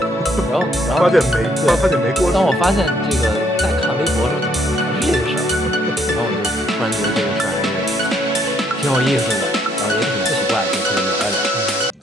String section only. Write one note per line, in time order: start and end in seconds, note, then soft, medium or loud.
0.00 2.84 C#3 medium
0.00 2.84 E3 medium
0.00 2.84 A3 medium
0.00 0.95 E4 medium
0.97 6.64 F#4 medium
2.87 6.65 D3 medium
2.87 6.65 F#3 medium
2.87 4.76 A3 medium
4.78 6.67 B3 medium
6.68 10.46 C#3 medium
6.68 11.90 E3 medium
6.68 10.46 A3 medium
6.68 8.57 E4 medium
8.59 11.90 F#4 medium
10.49 11.90 G#3 medium
10.49 11.90 B3 medium